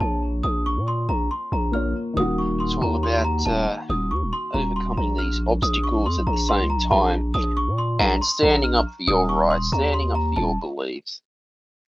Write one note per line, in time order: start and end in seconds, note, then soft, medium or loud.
0.00 0.42 A#1 loud
0.00 1.68 A#3 medium
0.00 1.70 F4 medium
0.00 1.71 C#5 medium
0.00 0.20 A5 medium
0.43 0.79 A#1 loud
0.43 0.63 D#6 loud
0.66 0.85 C#6 medium
0.77 1.07 A#2 loud
0.88 1.07 C6 medium
1.09 1.30 A#1 loud
1.09 1.28 A#5 medium
1.31 1.50 C6 medium
1.52 1.94 A#1 loud
1.52 1.72 A#5 medium
1.72 2.15 A#3 medium
1.72 2.17 F4 soft
1.72 2.17 C#5 medium
1.72 1.93 F6 medium
2.14 2.79 D#1 loud
2.14 5.57 D#3 medium
2.14 5.58 A#3 medium
2.14 2.37 D#6 loud
2.20 5.60 F#4 medium
2.38 2.58 C#6 medium
2.60 2.80 C6 medium
2.82 3.44 D#2 loud
2.82 3.01 A#5 medium
3.03 3.23 C6 medium
3.25 3.44 A#5 medium
3.46 3.67 D#1 loud
3.46 3.65 A5 medium
3.90 4.13 D#1 loud
3.90 4.09 D#6 medium
4.11 4.24 D#2 loud
4.11 4.31 C#6 medium
4.23 4.32 D#1 loud
4.33 4.52 C6 medium
4.54 4.96 D#1 loud
4.54 4.74 A#5 medium
4.76 4.96 C6 medium
4.97 5.60 A#1 loud
4.97 5.17 A#5 medium
5.18 5.38 F6 medium
5.62 6.07 A#1 loud
5.62 5.82 D#6 loud
5.84 6.03 C#6 medium
6.05 6.18 F2 loud
6.05 6.25 C6 medium
6.17 6.26 A#1 loud
6.27 6.61 A#1 loud
6.27 6.46 A#5 medium
6.49 6.68 C6 medium
6.60 6.77 C#2 loud
6.70 6.89 A#5 medium
6.76 6.91 A#1 loud
6.91 7.33 A#1 loud
6.91 7.11 A5 medium
7.34 7.69 A#1 loud
7.34 7.54 D#6 loud
7.57 7.76 C#6 medium
7.68 7.98 A#2 loud
7.78 7.98 C6 medium
7.99 8.20 A#1 loud
7.99 8.19 A#5 medium
8.21 8.41 C6 medium
8.43 8.84 A#1 loud
8.43 8.63 A#5 medium
8.64 8.84 F6 medium
9.08 9.70 D#1 loud
9.08 9.27 D#6 loud
9.29 9.49 C#6 medium
9.51 9.70 C6 medium
9.72 10.34 D#2 loud
9.72 9.92 A#5 medium
9.94 10.13 C6 medium
10.15 10.35 A#5 medium
10.36 10.58 D#1 loud
10.36 10.56 A5 loud